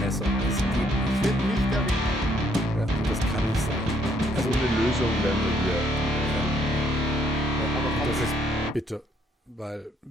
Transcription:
0.00 0.15 G1 medium
0.00 0.21 C3 medium
0.00 0.21 G3 medium
0.25 0.49 C2 medium
0.25 0.40 C3 medium
0.25 0.40 G3 medium
0.25 kick medium
0.41 0.57 C3 medium
0.41 0.57 G3 medium
0.41 kick medium
0.58 0.81 D#1 medium
0.58 0.73 C3 medium
0.58 0.73 G3 medium
0.58 kick loud
0.58 ride bell medium
0.74 0.89 C3 medium
0.74 0.89 G3 medium
0.74 kick medium
0.91 1.15 C2 medium
0.91 1.07 C3 medium
0.91 1.06 G3 medium
0.91 kick medium
1.07 1.22 C3 medium
1.07 1.23 G3 medium
1.21 1.46 C2 medium
1.21 1.38 C3 medium
1.21 1.38 G3 medium
1.21 snare loud
1.21 ride bell medium
1.39 1.55 C3 medium
1.39 1.55 G3 medium
1.56 1.80 C2 medium
1.56 1.72 C3 medium
1.56 1.72 G3 medium
1.56 kick medium
1.73 1.89 C3 medium
1.73 1.89 G3 medium
1.73 kick medium
1.88 2.13 D1 medium
1.88 2.20 D2 medium
1.88 2.20 A2 medium
1.88 2.21 D3 loud
1.88 kick loud
1.88 ride bell medium
2.06 kick medium
2.22 2.45 D1 medium
2.22 2.39 D2 medium
2.22 2.39 A2 medium
2.22 kick medium
2.40 2.56 D2 medium
2.40 2.56 A2 medium
2.54 2.79 A1 medium
2.54 2.85 D2 medium
2.54 2.86 A2 medium
2.54 snare loud
2.54 ride bell medium
2.88 3.12 D1 medium
2.88 3.06 D2 medium
2.88 3.05 A2 medium
2.88 kick medium
3.05 3.21 D2 medium
3.05 3.22 A2 medium
3.05 kick medium
3.21 3.45 F#1 medium
3.21 3.38 D2 medium
3.21 3.37 A2 medium
3.21 kick loud
3.21 ride bell medium
3.38 3.54 D2 medium
3.38 3.54 A2 medium
3.38 kick medium
3.54 3.78 D1 medium
3.54 3.71 D2 medium
3.54 3.71 A2 medium
3.54 kick medium
3.72 3.88 D2 medium
3.72 3.87 A2 medium
3.86 4.10 D1 medium
3.86 4.03 D2 medium
3.86 4.02 A2 medium
3.86 snare medium
4.03 4.19 D2 medium
4.03 4.19 A2 medium
4.03 snare medium
4.18 4.43 D1 medium
4.18 4.36 D2 medium
4.18 4.36 A2 medium
4.18 snare medium
4.37 4.52 D2 medium
4.37 4.54 A2 medium
4.37 snare medium
4.53 8.63 D1 medium
4.53 8.67 D2 medium
4.53 8.68 A2 medium
4.53 8.68 D3 medium
4.53 kick medium
4.53 ride bell medium

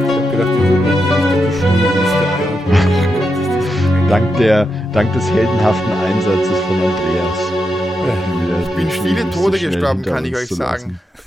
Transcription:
0.00 0.61 C#3 soft
0.00 0.32 G#3 soft
0.00 0.57 C#4 soft
0.08 3.99 B3 soft
0.08 0.16 C#5 soft
0.34 0.61 G#3 soft
0.34 0.80 F#4 medium
0.58 1.59 F#2 soft
0.58 1.01 F#2 medium
0.58 0.84 B3 soft
0.83 1.33 D3 soft
0.83 0.92 D4 medium
0.83 1.34 B4 medium
1.09 1.85 F#3 soft
1.09 1.59 C#4 medium
1.09 1.17 D5 soft
1.35 2.11 D3 soft
1.35 1.60 A4 medium
1.60 2.03 F#2 medium
1.60 2.64 F#2 soft
1.60 1.69 B3 soft
1.60 2.37 B4 medium
1.86 2.38 F#3 soft
1.86 2.64 D4 soft
2.12 2.67 D3 soft
2.12 2.20 D5 soft
2.39 2.68 F#3 soft
2.39 2.48 A4 medium
2.65 3.11 F#2 soft
2.65 3.75 F#2 soft
2.65 2.74 C#4 soft
2.65 3.19 G#4 medium
2.93 3.47 C#3 soft
2.93 3.19 B3 soft
3.20 4.04 F3 soft
3.20 3.48 C#4 soft
3.20 3.68 F#4 medium
3.20 3.28 C#5 soft
3.48 4.33 C#3 soft
3.48 3.76 B3 soft
3.69 3.76 F#4 soft
3.76 4.24 F#2 soft
3.76 4.92 F#2 soft
3.76 4.33 C#4 soft
3.76 4.34 F4 soft
4.05 4.62 F3 soft
4.34 4.96 C#3 soft
4.34 4.43 B3 soft
4.34 4.42 C#5 soft
4.63 4.96 F3 soft
4.93 9.37 F#2 soft
4.93 9.37 F#4 soft
4.93 9.38 A4 soft
4.93 9.37 C#5 soft
5.00 9.44 F#3 soft
5.07 9.51 A3 soft
5.14 9.58 C#4 soft
5.21 9.65 A4 soft

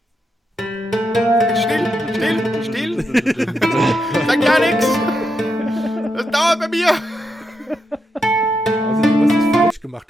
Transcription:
0.59 0.90 G3 medium
0.93 1.14 A3 medium
1.15 1.40 A#3 medium
1.40 1.47 A3 medium
1.49 1.54 A3 soft
1.56 1.61 A3 medium
1.63 1.69 A3 soft
1.70 1.77 A3 soft
1.78 1.84 A3 soft
1.85 1.92 A3 soft
1.93 1.98 A3 soft
2.00 2.07 A3 soft
2.08 2.13 A3 soft
2.14 2.21 A3 soft
2.22 2.28 A3 soft
2.29 2.36 A3 soft
2.38 2.44 A3 soft
2.45 2.52 A3 soft
2.54 2.60 A3 soft
3.63 4.14 E4 medium
4.14 4.41 D4 medium
4.42 4.58 C4 medium
4.58 4.71 A#3 medium
4.72 4.82 A3 medium
4.82 4.94 C4 medium
4.94 5.38 D4 medium
5.39 7.67 A3 medium
8.23 8.67 A4 medium
8.66 9.70 A3 medium
9.03 9.29 D4 medium
9.30 9.53 E4 medium
9.53 9.70 F4 medium

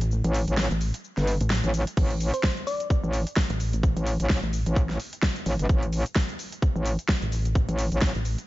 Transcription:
0.00 0.22 A1 medium
0.00 closed hi-hat medium
0.00 shaker soft
0.11 shaker soft
0.24 0.46 A1 loud
0.24 closed hi-hat medium
0.24 shaker soft
0.34 open hi-hat loud
0.34 shaker medium
0.48 0.69 A1 loud
0.48 closed hi-hat medium
0.48 shaker soft
0.57 snare loud
0.57 shaker soft
0.71 0.92 A1 loud
0.71 closed hi-hat soft
0.71 shaker soft
0.81 open hi-hat medium
0.81 shaker medium
0.94 closed hi-hat medium
0.94 shaker soft
1.04 shaker soft
1.17 1.39 G1 loud
1.17 snare soft
1.17 closed hi-hat soft
1.17 shaker soft
1.27 open hi-hat loud
1.27 shaker medium
1.41 1.62 A1 loud
1.41 closed hi-hat medium
1.41 shaker soft
1.50 snare loud
1.50 shaker soft
1.64 1.85 A1 medium
1.64 closed hi-hat medium
1.64 shaker soft
1.74 open hi-hat medium
1.74 shaker medium
1.87 closed hi-hat medium
1.87 shaker soft
1.97 2.32 A1 loud
1.97 kick loud
1.97 crash medium
1.97 shaker soft
2.10 closed hi-hat medium
2.10 shaker soft
2.20 open hi-hat loud
2.20 shaker medium
2.34 2.51 C5 medium
2.34 closed hi-hat medium
2.34 shaker soft
2.43 kick loud
2.43 snare loud
2.43 shaker soft
2.57 closed hi-hat soft
2.57 shaker soft
2.67 3.33 D5 medium
2.67 open hi-hat loud
2.67 shaker medium
2.80 closed hi-hat medium
2.80 shaker soft
2.90 kick loud
2.90 shaker soft
3.04 3.25 A1 loud
3.04 shaker soft
3.13 open hi-hat loud
3.13 shaker medium
3.27 closed hi-hat medium
3.27 shaker soft
3.37 kick loud
3.37 snare loud
3.37 shaker soft
3.50 3.94 A1 loud
3.50 closed hi-hat medium
3.50 shaker soft
3.60 open hi-hat medium
3.60 shaker medium
3.73 closed hi-hat medium
3.73 shaker soft
3.83 kick loud
3.83 shaker soft
3.97 4.18 A1 loud
3.97 closed hi-hat medium
3.97 shaker soft
4.07 open hi-hat loud
4.07 shaker medium
4.20 4.41 A1 loud
4.20 closed hi-hat medium
4.20 shaker soft
4.30 kick loud
4.30 snare loud
4.30 shaker soft
4.43 4.64 A1 loud
4.43 closed hi-hat soft
4.43 shaker soft
4.53 open hi-hat loud
4.53 shaker medium
4.66 4.98 A1 medium
4.66 closed hi-hat medium
4.66 shaker soft
4.76 kick loud
4.76 shaker soft
4.89 snare soft
4.89 shaker soft
5.00 open hi-hat loud
5.00 shaker medium
5.13 closed hi-hat medium
5.13 shaker soft
5.23 kick loud
5.23 snare loud
5.23 shaker soft
5.36 closed hi-hat medium
5.36 shaker soft
5.46 5.57 A1 loud
5.46 open hi-hat loud
5.46 shaker medium
5.59 5.68 G1 medium
5.59 closed hi-hat medium
5.59 shaker soft
5.69 6.04 A1 loud
5.69 kick loud
5.69 shaker soft
5.83 closed hi-hat medium
5.83 shaker soft
5.93 open hi-hat loud
5.93 shaker medium
6.06 closed hi-hat medium
6.06 shaker soft
6.16 kick loud
6.16 snare loud
6.16 shaker soft
6.29 closed hi-hat soft
6.29 shaker soft
6.39 open hi-hat loud
6.39 shaker medium
6.52 closed hi-hat medium
6.52 shaker soft
6.62 kick loud
6.62 shaker soft
6.76 6.97 A1 loud
6.76 shaker soft
6.86 open hi-hat loud
6.86 shaker medium
6.99 closed hi-hat medium
6.99 shaker soft
7.09 kick loud
7.09 snare loud
7.09 shaker soft
7.22 7.67 A1 medium
7.22 closed hi-hat medium
7.22 shaker soft
7.32 open hi-hat loud
7.32 shaker medium
7.45 closed hi-hat medium
7.45 shaker soft
7.55 kick loud
7.55 shaker soft
7.69 7.90 A1 loud
7.69 closed hi-hat medium
7.69 shaker soft
7.79 open hi-hat loud
7.79 shaker medium
7.92 8.13 A1 loud
7.92 closed hi-hat medium
7.92 shaker soft
8.02 kick loud
8.02 snare loud
8.02 shaker soft
8.15 8.36 A1 medium
8.15 closed hi-hat soft
8.15 shaker soft
8.25 open hi-hat medium
8.25 shaker medium
8.38 closed hi-hat medium
8.38 shaker soft

